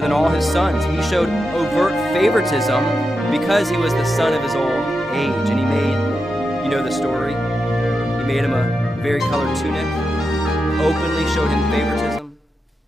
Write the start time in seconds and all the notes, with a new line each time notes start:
Already playing: A#1 G#3 F4 A#4 F5 G#5
0.00 D4 A#4 F5
0.22 D#2 G3 D#4 A#4 D#5 G5 A#5
0.37 C4
0.47 G3 D4 A#4 D#5 A#5
0.72 G3 D#4 A#4 D#5 G5 A#5
0.97 G3 A#3 A#4 D#5 A#5
1.20 G#1 F3 G#3 D#4 C5 D#5 F5 G#5
1.35 A#3
1.46 C4
1.71 D4
1.95 D#4
2.18 A1 F#3 C4 F4 C5 D#5 F#5 A5
2.43 D#4
2.67 D4
2.92 C4
3.16 A#1 F3 A#3 D4 A#4 D5 F5 A#5
3.29 D4
3.41 D#4
3.65 F4 A#4 D5 F5
3.91 G4
4.14 G#1 A#3 D4 G#4 A#4 D5 F5
4.39 F4
4.64 D4 A#4 D5 F5
4.88 F4
5.13 G1 F3 G3 A#3 D#4 A#4 D#5 G5
5.26 G3
5.38 G#3
5.62 A#3 D#4 A#4 D#5 G5
5.86 C4
6.10 G#1 F3 D4 D#4 G#4 D#5 F5
6.24 D#4
6.36 C4
6.62 D4
6.88 C4
7.13 A#1 A#2 F3 A#3 D4 A#4 D5 F5
7.29 A#2
7.37 A#2
7.45 A#2
7.52 A#2
7.66 A#2 F4
7.76 A#2 G4
7.84 A#2
7.92 A#2 G#4
8.00 A#2
8.07 A#2
8.15 A#2 A#4
8.23 A#2
8.31 A#2
8.38 A#2
8.44 A#2 C5
8.54 A#2
8.62 A#2
8.69 A#2 D5
8.77 A#2
8.83 A#2 D#5
8.93 A#2 D5
9.01 A#2
9.08 A#2
9.19 D#2 G3 C4 D#4 G4 C5 C6
9.33 A#4 A#5
9.44 G#4 G#5
9.70 G3 A#3 G4 G5
9.94 G#4 G#5
10.20 D#3 G3 G4 A#4 A#5
10.45 G#4 G#5
10.70 G4 C5 G5
10.95 A#4 A#5
11.20 D2 F3 G#3 A#3 F4 A#4
11.45 G#3 G#4 G#5
11.70 A#3 F4 G4 D5 G5
11.94 F4 F5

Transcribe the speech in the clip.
than all his sons. He showed overt favoritism because he was the son of his old age, and he made you know the story. He made him a very colored tunic, openly showed him favoritism.